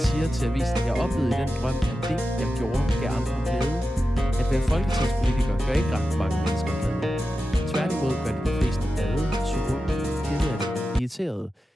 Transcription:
0.03 A#1 A#2 A#3 C5, kick, open hi-hat, shaker
0.23 C3, open hi-hat, shaker
0.39 C#3, shaker
0.60 F3, open hi-hat, shaker
0.75 A#3, cross-stick, open hi-hat, shaker
0.95 C3, open hi-hat, claves, shaker
1.11 F1, shaker
1.31 C#3, shaker
1.47 A#2, open hi-hat, shaker
1.67 C3, open hi-hat
1.82 A#1 C#3, kick, shaker
2.02 F3, cross-stick, shaker
2.18 A#3, open hi-hat, shaker
2.38 C3, open hi-hat, shaker
2.56 shaker
2.74 F1 C#3, open hi-hat, shaker
2.89 A#1 A#2, kick, open hi-hat, shaker
3.10 C3, open hi-hat, shaker
3.26 C#3, shaker
3.46 F3, open hi-hat, shaker
3.61 A#3, cross-stick, open hi-hat, shaker
3.81 C3, open hi-hat, shaker
3.97 F1, shaker
4.17 C#3, kick, shaker
4.32 A#2, open hi-hat, shaker
4.52 C3, open hi-hat, shaker
4.63 shaker
4.68 F1 C#3, kick, shaker
4.75 shaker
4.88 F3, cross-stick, shaker
4.92 cross-stick
4.97 cross-stick
4.99 cross-stick
5.02 A#3, cross-stick, open hi-hat, shaker
5.06 shaker
5.09 shaker
5.16 shaker
5.18 shaker
5.21 C3, kick, open hi-hat, shaker
5.24 shaker
5.39 kick, shaker
5.59 C#3, open hi-hat, shaker
5.74 D#2 A#2 F#3 D#4 C#5, kick, open hi-hat, shaker
5.95 C#3, open hi-hat, shaker
6.11 D#3, shaker
6.30 F#3, open hi-hat, shaker
6.46 A#3, cross-stick, open hi-hat, shaker
6.66 C#3, open hi-hat, claves, shaker
6.82 A#1, shaker
7.02 D#3
7.18 A#2, open hi-hat, shaker
7.38 C#3, open hi-hat, shaker
7.53 D#2 D#3, kick, shaker
7.74 F#3, cross-stick, shaker
7.90 A#3, open hi-hat, shaker
8.09 C#3, open hi-hat, shaker
8.25 shaker
8.45 A#1 D#3, open hi-hat, shaker
8.61 F#1 A#2 A#4, kick, open hi-hat, shaker
8.81 C#3, open hi-hat, shaker
8.97 D#3, shaker
9.17 F#3, open hi-hat, shaker
9.32 A#3, cross-stick, open hi-hat, shaker
9.40 shaker
9.45 shaker
9.52 C#3, open hi-hat, shaker
9.57 shaker
9.64 shaker
9.68 C#2, shaker
9.88 D#3, kick, shaker
9.92 shaker
9.99 shaker
10.04 A#2, open hi-hat, shaker
10.11 shaker
10.16 shaker
10.24 C#3, open hi-hat, shaker
10.35 open hi-hat
10.40 C#3, kick, shaker
10.47 open hi-hat
10.60 A#2, cross-stick, shaker
10.75 A#2, open hi-hat, shaker
10.95 A#2, kick, open hi-hat, shaker

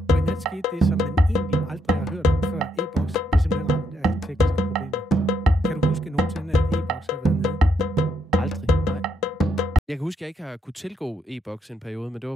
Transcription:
0.09 bombo low, cowbell, low conga, djembe bass
0.28 cowbell, high conga, djembe tone
0.46 bombo rim
0.64 bombo rim, cowbell
0.81 bombo rim, high conga, djembe tone, low conga
0.99 cowbell, djembe slap, high conga
1.17 bombo rim, bombo low, djembe bass
1.35 cowbell, djembe slap, high conga, djembe tone
1.53 cowbell, low conga
1.89 bombo rim, cowbell, djembe tone, high conga
2.07 djembe slap, high conga
2.25 bombo low, cowbell, low conga, djembe bass
2.42 cowbell, high conga, djembe tone
2.61 bombo rim, djembe slap
2.79 cowbell
2.96 djembe tone, high conga, low conga
3.14 cowbell, djembe slap
3.33 bombo rim, bombo low, high conga, djembe bass
3.51 cowbell, djembe slap, djembe tone, high conga
3.69 cowbell, low conga
4.04 bombo rim, djembe tone, high conga
4.22 djembe slap
4.40 bombo low, cowbell, low conga, djembe bass
4.58 cowbell, djembe tone, high conga
4.75 bombo rim, djembe slap
4.93 cowbell
5.11 djembe tone, high conga, low conga
5.29 cowbell
5.46 bombo rim, bombo low, high conga, djembe bass
5.64 cowbell, djembe slap, djembe tone, high conga
5.83 cowbell, low conga
6.18 bombo rim, cowbell, djembe tone, high conga
6.36 djembe slap
6.54 bombo low, cowbell, djembe bass, low conga
6.72 cowbell, high conga, djembe tone
6.90 bombo rim, djembe slap
7.09 cowbell
7.25 high conga, djembe tone, low conga
7.44 cowbell, djembe slap
7.61 bombo rim, bombo low, high conga, djembe bass
7.79 cowbell, djembe slap, high conga, djembe tone
7.97 cowbell, djembe slap, low conga
8.33 bombo rim, cowbell, djembe tone, high conga
8.51 djembe slap
8.68 bombo low, cowbell, djembe slap, djembe bass, low conga
8.87 cowbell, djembe tone, high conga
9.04 bombo rim, high conga
9.23 cowbell, high conga
9.40 bombo rim, djembe tone, high conga, low conga
9.58 cowbell, djembe slap

